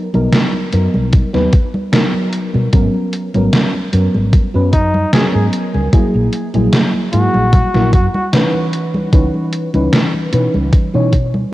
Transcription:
0.14 0.27 B1 medium
0.14 0.68 F#3 medium
0.14 0.68 B3 medium
0.14 0.69 D#4 medium
0.14 0.69 A#4 loud
0.14 closed hi-hat soft
0.14 high conga medium
0.33 snare loud
0.33 closed hi-hat medium
0.33 high conga soft
0.54 high conga soft
0.72 0.86 F#2 medium
0.72 1.29 F#3 medium
0.72 1.29 B3 medium
0.72 1.29 D#4 medium
0.72 1.29 A#4 medium
0.72 closed hi-hat medium
0.94 1.20 B1 medium
0.94 high conga medium
1.13 kick loud
1.13 closed hi-hat medium
1.13 high conga soft
1.33 1.47 D#2 medium
1.33 1.52 F#3 medium
1.33 1.52 B3 medium
1.33 1.53 D#4 medium
1.33 1.53 B4 loud
1.33 snare soft
1.33 high conga soft
1.53 kick loud
1.53 closed hi-hat medium
1.74 high conga medium
1.92 2.68 F#3 medium
1.92 2.69 B3 medium
1.92 2.69 D#4 medium
1.92 2.69 A#4 loud
1.92 snare loud
1.92 closed hi-hat medium
1.92 high conga soft
2.14 high conga soft
2.33 closed hi-hat medium
2.54 2.67 B2 medium
2.54 high conga medium
2.72 2.86 G#1 loud
2.72 3.29 F#3 medium
2.72 3.29 B3 medium
2.72 3.29 C#4 medium
2.72 3.30 A#4 medium
2.72 kick loud
2.72 closed hi-hat medium
2.72 high conga soft
2.94 high conga soft
3.13 closed hi-hat medium
3.34 3.47 G#1 medium
3.34 3.88 F#3 medium
3.34 3.89 B3 medium
3.34 3.89 C#4 medium
3.34 3.89 A#4 medium
3.34 closed hi-hat soft
3.34 high conga medium
3.53 snare loud
3.53 closed hi-hat medium
3.53 high conga soft
3.74 high conga soft
3.92 4.06 F#2 loud
3.92 4.49 F#3 medium
3.92 4.49 B3 medium
3.92 4.49 C#4 medium
3.92 4.50 A#4 medium
3.92 closed hi-hat medium
4.14 4.32 G#1 medium
4.14 high conga medium
4.33 kick loud
4.33 closed hi-hat medium
4.33 high conga soft
4.54 5.03 F#2 medium
4.54 4.73 F#3 medium
4.54 4.73 B3 medium
4.54 4.73 C#4 medium
4.54 4.73 B4 loud
4.54 high conga soft
4.73 5.09 D#4 loud
4.73 kick medium
4.73 closed hi-hat medium
4.94 high conga medium
5.13 5.88 F#3 medium
5.13 5.89 B3 medium
5.13 5.89 C#4 medium
5.13 5.27 G#4 medium
5.13 5.89 A#4 loud
5.13 snare loud
5.13 closed hi-hat medium
5.13 high conga soft
5.34 5.47 G#2 medium
5.34 5.46 G#4 medium
5.34 high conga soft
5.53 closed hi-hat medium
5.74 5.87 C#2 loud
5.74 high conga medium
5.92 6.49 F#3 medium
5.92 6.49 A#3 medium
5.92 6.49 E4 medium
5.92 6.50 G#4 medium
5.92 kick loud
5.92 closed hi-hat medium
5.92 high conga soft
6.14 6.27 A#1 medium
6.14 high conga soft
6.33 closed hi-hat medium
6.54 6.67 A#1 medium
6.54 7.08 F#3 medium
6.54 7.08 A#3 medium
6.54 7.09 E4 medium
6.54 7.09 G#4 loud
6.54 closed hi-hat soft
6.54 high conga medium
6.73 snare loud
6.73 closed hi-hat medium
6.73 high conga soft
6.94 high conga soft
7.13 7.26 G#2 loud
7.13 7.69 F#3 medium
7.13 7.69 A#3 medium
7.13 7.69 E4 medium
7.13 7.89 F#4 loud
7.13 7.70 G#4 medium
7.13 closed hi-hat medium
7.34 7.60 A#1 medium
7.34 high conga medium
7.53 kick loud
7.53 closed hi-hat medium
7.53 high conga soft
7.74 7.94 A#1 loud
7.74 7.93 F#3 medium
7.74 7.93 A#3 medium
7.74 7.93 E4 medium
7.74 7.93 A#4 loud
7.74 snare soft
7.74 high conga soft
7.93 8.06 F#2 loud
7.93 8.07 F#4 medium
7.93 kick loud
7.93 closed hi-hat medium
8.14 8.26 F#4 medium
8.14 high conga medium
8.33 9.08 E3 loud
8.33 9.09 C#4 medium
8.33 9.09 D#4 medium
8.33 9.09 B4 loud
8.33 snare loud
8.33 closed hi-hat medium
8.33 high conga soft
8.54 high conga soft
8.73 closed hi-hat medium
8.94 high conga medium
9.12 9.26 C#2 loud
9.12 9.69 E3 medium
9.12 9.69 C#4 medium
9.12 9.69 D#4 medium
9.12 9.70 B4 medium
9.12 kick loud
9.12 closed hi-hat medium
9.12 high conga soft
9.34 high conga soft
9.53 closed hi-hat medium
9.74 9.87 C#2 medium
9.74 10.28 E3 medium
9.74 10.29 C#4 medium
9.74 10.29 D#4 medium
9.74 10.29 B4 loud
9.74 closed hi-hat soft
9.74 high conga medium
9.93 snare loud
9.93 closed hi-hat medium
9.93 high conga soft
10.14 high conga soft
10.32 10.46 B2 loud
10.32 10.89 E3 medium
10.32 10.89 C#4 medium
10.32 10.89 D#4 medium
10.32 10.90 B4 medium
10.32 closed hi-hat medium
10.54 10.72 C#2 medium
10.54 high conga medium
10.73 muted fretless electric bass stroke soft
10.73 kick loud
10.73 closed hi-hat medium
10.73 high conga soft
10.94 11.43 B2 medium
10.94 11.12 E3 medium
10.94 11.13 C#4 medium
10.94 11.13 D#4 medium
10.94 11.13 C#5 loud
10.94 high conga soft
11.13 kick medium
11.13 closed hi-hat medium
11.34 high conga medium

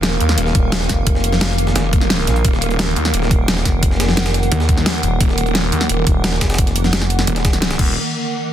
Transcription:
0.00 0.19 D#1 loud
0.00 7.75 D#3 medium
0.00 7.75 A#3 medium
0.00 7.75 A#4 medium
0.00 2.42 F5 medium
0.00 snare loud
0.00 closed hi-hat medium
0.20 0.36 D#2 loud
0.20 closed hi-hat medium
0.29 snare medium
0.38 0.54 D#1 loud
0.38 closed hi-hat medium
0.46 snare soft
0.55 0.88 D#1 loud
0.55 kick loud
0.55 closed hi-hat medium
0.72 snare loud
0.72 closed hi-hat medium
0.81 snare medium
0.89 1.74 F1 loud
0.89 kick medium
0.89 snare soft
0.89 closed hi-hat medium
1.07 kick loud
1.07 closed hi-hat medium
1.15 snare soft
1.24 closed hi-hat medium
1.33 snare soft
1.33 closed hi-hat soft
1.41 snare loud
1.41 closed hi-hat medium
1.50 snare medium
1.58 closed hi-hat medium
1.67 snare medium
1.76 2.26 F1 loud
1.76 snare loud
1.76 closed hi-hat medium
1.93 kick loud
1.93 closed hi-hat medium
2.01 snare soft
2.10 snare loud
2.10 closed hi-hat medium
2.19 snare soft
2.27 2.43 A#1 loud
2.27 snare medium
2.27 closed hi-hat medium
2.36 closed hi-hat medium
2.45 2.95 D#1 loud
2.45 7.75 F#5 medium
2.45 kick loud
2.45 closed hi-hat medium
2.53 snare soft
2.62 closed hi-hat medium
2.71 closed hi-hat soft
2.79 snare loud
2.79 closed hi-hat medium
2.96 3.12 D#2 medium
2.96 closed hi-hat medium
3.05 snare medium
3.14 3.30 D#1 medium
3.14 closed hi-hat medium
3.22 snare soft
3.31 3.64 D#1 loud
3.31 kick loud
3.31 closed hi-hat medium
3.48 snare loud
3.48 closed hi-hat medium
3.57 snare medium
3.65 4.50 F1 loud
3.65 kick medium
3.65 snare soft
3.65 closed hi-hat medium
3.83 kick loud
3.83 closed hi-hat medium
3.91 snare soft
4.00 snare loud
4.00 closed hi-hat medium
4.08 snare soft
4.17 snare loud
4.17 closed hi-hat loud
4.17 closed hi-hat medium
4.26 snare loud
4.26 closed hi-hat medium
4.34 snare soft
4.34 closed hi-hat medium
4.43 closed hi-hat medium
4.52 5.02 D#2 loud
4.52 closed hi-hat medium
4.60 snare medium
4.69 kick loud
4.69 closed hi-hat medium
4.77 snare soft
4.86 snare loud
4.86 closed hi-hat medium
4.86 open hi-hat medium
4.95 closed hi-hat soft
5.03 5.19 D#1 loud
5.03 closed hi-hat medium
5.21 5.71 D#1 loud
5.21 kick loud
5.21 closed hi-hat medium
5.29 snare soft
5.38 closed hi-hat medium
5.46 closed hi-hat soft
5.55 snare loud
5.55 closed hi-hat loud
5.55 closed hi-hat medium
5.72 5.88 D#2 loud
5.72 closed hi-hat medium
5.81 snare medium
5.89 6.05 D#1 loud
5.89 closed hi-hat medium
6.07 6.40 D#1 loud
6.07 kick loud
6.07 closed hi-hat medium
6.24 snare loud
6.24 closed hi-hat loud
6.24 closed hi-hat medium
6.33 snare medium
6.41 7.26 F1 loud
6.41 kick medium
6.41 snare loud
6.41 snare soft
6.41 closed hi-hat medium
6.50 snare medium
6.50 closed hi-hat medium
6.54 snare medium
6.54 closed hi-hat medium
6.58 kick loud
6.58 closed hi-hat loud
6.58 closed hi-hat medium
6.67 snare soft
6.67 closed hi-hat soft
6.76 closed hi-hat medium
6.84 snare soft
6.84 closed hi-hat soft
6.93 snare loud
6.93 closed hi-hat loud
6.93 closed hi-hat medium
7.02 snare medium
7.10 closed hi-hat medium
7.19 snare medium
7.27 7.79 D#1 loud
7.27 closed hi-hat loud
7.27 closed hi-hat medium
7.36 snare medium
7.36 closed hi-hat soft
7.45 kick loud
7.45 snare loud
7.45 closed hi-hat medium
7.53 snare soft
7.53 closed hi-hat soft
7.62 snare loud
7.62 closed hi-hat loud
7.62 closed hi-hat medium
7.71 snare loud
7.71 closed hi-hat medium
7.79 7.95 D#1 loud
7.79 kick loud
7.79 crash medium

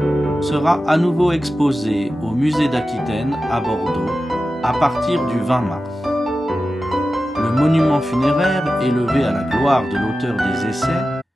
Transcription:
0.00 0.28 D2 medium
0.00 0.23 F#3 medium
0.00 0.23 C4 medium
0.00 0.23 D4 medium
0.00 0.23 F#4 medium
0.00 0.22 A4 medium
0.00 0.27 B4 medium
0.24 0.47 G2 medium
0.24 0.47 D4 medium
0.24 0.70 A4 medium
0.48 0.69 G3 soft
0.48 0.69 B3 medium
0.48 0.69 D4 soft
0.70 0.92 G3 soft
0.70 0.92 B3 soft
0.70 0.93 D4 soft
0.70 1.87 G4 medium
0.94 1.15 G3 soft
0.94 1.15 B3 soft
0.94 1.15 D4 soft
1.17 1.40 D2 medium
1.41 1.61 G3 soft
1.41 1.62 B3 soft
1.41 1.62 D4 soft
1.64 1.85 G3 soft
1.64 1.85 B3 soft
1.64 1.85 D4 soft
1.87 2.07 G3 soft
1.87 2.07 B3 soft
1.87 2.08 D4 soft
2.10 2.53 E2 medium
2.53 2.95 B3 medium
2.53 2.95 E4 medium
2.53 2.75 B4 medium
2.53 2.76 B5 loud
2.76 2.97 F#4 medium
2.76 2.98 F#5 medium
2.98 3.42 D#2 medium
2.98 3.30 G4 medium
2.98 3.31 G5 medium
3.32 3.43 A5 medium
3.42 3.83 B3 medium
3.42 3.84 F#4 medium
3.42 3.64 G4 medium
3.42 3.65 G5 medium
3.64 3.86 A4 medium
3.64 3.87 A5 loud
3.86 4.29 E2 medium
3.86 4.07 B4 medium
3.86 4.08 B5 loud
4.07 4.29 C5 medium
4.07 4.30 C6 loud
4.30 4.70 G3 medium
4.30 4.70 B3 medium
4.30 4.71 E4 medium
4.30 4.61 B4 medium
4.30 4.63 B5 loud
4.63 4.74 A5 medium
4.73 5.45 B2 medium
4.73 4.95 B4 medium
4.73 4.96 B5 loud
4.95 5.17 D5 medium
4.95 5.18 D6 loud
5.16 5.58 G3 medium
5.16 5.58 B3 medium
5.16 5.58 E4 medium
5.16 5.48 C5 medium
5.16 5.50 C6 medium
5.50 5.61 B5 medium
5.61 6.04 G2 medium
6.04 6.45 B3 medium
6.04 6.45 D4 medium
6.04 6.26 D5 medium
6.04 6.27 D6 loud
6.26 6.48 A4 medium
6.26 6.49 A5 medium
6.48 6.92 F#2 medium
6.48 6.80 B4 medium
6.48 6.82 B5 medium
6.82 6.93 C6 loud
6.91 7.32 C4 medium
6.91 7.32 D4 medium
6.91 7.13 B4 medium
6.91 7.14 B5 loud
7.13 7.35 C5 medium
7.13 7.36 C6 loud
7.35 7.79 G2 medium
7.35 7.57 D5 medium
7.35 7.58 D6 loud
7.57 7.79 E5 medium
7.57 7.79 E6 loud
7.79 8.20 G3 medium
7.79 8.20 B3 medium
7.79 8.20 G4 medium
7.79 8.10 D5 medium
7.79 8.12 D6 loud
8.13 8.24 C6 loud
8.22 8.92 D3 medium
8.22 8.44 D5 medium
8.22 8.45 D6 loud
8.44 8.65 F#5 medium
8.44 8.66 F#6 loud
8.66 9.05 G3 medium
8.66 9.05 B3 medium
8.66 9.06 G4 medium
8.66 9.06 D5 medium
8.66 9.09 D6 loud
9.08 9.51 E2 medium
9.08 9.50 E5 medium
9.08 9.52 E6 loud
9.51 9.92 G3 medium
9.51 9.92 B3 medium
9.51 9.92 G4 medium
9.51 9.93 A5 loud
9.51 9.95 A6 loud
9.95 10.66 B2 medium
9.95 10.37 G5 medium
9.95 10.39 G6 loud
10.39 10.79 G3 medium
10.39 10.79 B3 medium
10.39 10.79 G4 medium
10.39 10.80 F#5 medium
10.39 10.82 F#6 loud
10.82 11.22 C3 medium
10.82 11.22 E5 medium
10.82 11.22 E6 loud

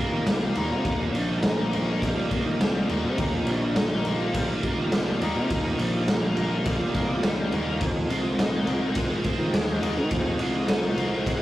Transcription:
0.00 0.38 D#2 medium
0.00 0.86 D#2 medium
0.00 1.00 A#2 medium
0.00 1.63 D#3 medium
0.00 0.27 G3 medium
0.00 1.74 A#3 medium
0.00 0.57 D#4 medium
0.00 7.78 D#4 medium
0.00 11.42 F4 medium
0.00 7.77 G4 medium
0.12 0.25 D#3 medium
0.27 0.52 C2 loud
0.27 1.15 G3 medium
0.27 snare loud
0.27 ride loud
0.38 2.87 D#2 medium
0.55 0.72 D#2 medium
0.55 1.44 D#4 medium
0.55 ride medium
0.55 low conga medium
0.70 0.83 C3 medium
0.70 high conga medium
0.85 1.15 D#2 medium
0.85 3.19 D#2 medium
0.85 kick loud
0.85 ride medium
0.85 low conga medium
1.01 3.49 A#2 medium
1.15 2.13 A#1 medium
1.15 2.03 G3 medium
1.15 ride medium
1.29 high conga medium
1.43 2.91 D#4 medium
1.43 snare loud
1.43 ride medium
1.63 2.23 D#3 medium
1.73 2.31 A#3 medium
1.73 ride medium
1.73 high conga medium
1.73 low conga medium
2.02 2.62 G3 medium
2.02 kick loud
2.02 ride medium
2.23 4.12 D#3 medium
2.31 4.07 A#3 medium
2.31 kick medium
2.31 ride medium
2.46 2.58 D#3 medium
2.61 2.85 C2 loud
2.61 3.49 G3 medium
2.61 snare loud
2.61 ride medium
2.76 snare soft
2.87 5.34 D#2 medium
2.87 3.06 D#2 loud
2.87 ride medium
2.87 low conga medium
2.92 3.78 D#4 medium
3.05 3.17 C3 loud
3.05 high conga medium
3.18 3.48 D#2 medium
3.18 5.52 D#2 medium
3.18 kick loud
3.18 ride medium
3.18 low conga medium
3.47 4.46 A#1 medium
3.47 5.95 A#2 medium
3.47 4.35 G3 medium
3.47 ride medium
3.63 high conga medium
3.76 5.23 D#4 medium
3.76 snare loud
3.76 ride medium
4.05 4.64 A#3 medium
4.05 ride medium
4.05 high conga medium
4.05 low conga medium
4.12 4.72 D#3 medium
4.34 4.93 G3 medium
4.34 kick loud
4.34 ride medium
4.63 6.09 A#3 medium
4.63 kick medium
4.63 ride medium
4.72 6.55 D#3 medium
4.78 4.90 D#3 medium
4.92 5.17 C2 loud
4.92 5.80 G3 medium
4.92 snare loud
4.92 ride medium
5.21 5.37 D#2 loud
5.21 6.09 D#4 medium
5.21 ride medium
5.21 low conga medium
5.34 7.78 D#2 medium
5.34 5.48 C3 medium
5.34 high conga medium
5.50 5.80 D#2 medium
5.50 7.81 D#2 medium
5.50 kick loud
5.50 ride medium
5.79 6.77 A#1 medium
5.79 6.65 G3 medium
5.79 ride medium
5.79 low conga medium
5.94 8.41 A#2 medium
5.94 high conga medium
6.08 7.52 D#4 medium
6.08 snare loud
6.08 ride medium
6.37 6.94 A#3 medium
6.37 ride medium
6.37 high conga medium
6.37 low conga medium
6.55 7.19 D#3 medium
6.66 7.22 G3 medium
6.66 kick loud
6.66 ride medium
6.94 7.21 C2 medium
6.94 7.82 A#3 medium
6.94 kick medium
6.94 ride medium
7.10 high conga medium
7.19 8.99 D#3 medium
7.23 7.50 C#2 medium
7.23 7.81 G3 medium
7.23 snare loud
7.23 ride medium
7.23 high conga medium
7.38 high conga medium
7.52 7.79 D#2 medium
7.52 7.84 D#4 medium
7.52 ride medium
7.52 low conga medium
7.67 low conga medium
7.79 10.24 D#2 medium
7.79 8.11 D#2 medium
7.79 9.25 F2 medium
7.79 11.42 D#4 medium
7.79 11.42 G#4 medium
7.79 kick loud
7.79 ride medium
7.79 low conga medium
8.10 9.08 C2 medium
8.10 8.96 G#3 medium
8.10 ride medium
8.25 high conga medium
8.39 10.85 A#2 medium
8.39 9.82 D#4 medium
8.39 snare loud
8.39 ride medium
8.67 9.25 C4 medium
8.67 ride medium
8.67 high conga medium
8.67 low conga medium
8.95 9.53 G#3 medium
8.95 kick loud
8.95 ride medium
8.99 9.64 D#3 medium
9.24 10.97 C4 medium
9.24 kick medium
9.24 ride medium
9.39 9.52 D#3 medium
9.54 9.79 D#2 loud
9.54 10.39 G#3 medium
9.54 snare loud
9.54 ride medium
9.64 11.42 D#3 medium
9.83 9.99 D#2 medium
9.83 10.68 D#4 medium
9.83 ride medium
9.83 low conga medium
9.97 10.10 D#3 loud
9.97 high conga medium
10.11 10.42 D#2 medium
10.11 11.42 F2 medium
10.11 kick loud
10.11 ride medium
10.11 low conga medium
10.25 11.42 D#2 medium
10.39 11.38 C2 medium
10.39 11.26 G#3 medium
10.39 ride medium
10.55 high conga medium
10.68 11.42 D#4 medium
10.68 snare loud
10.68 ride loud
10.86 11.42 A#2 medium
10.98 11.42 C4 medium
10.98 ride medium
10.98 high conga medium
10.98 low conga medium
11.26 11.42 G#3 medium
11.26 kick loud
11.26 ride medium

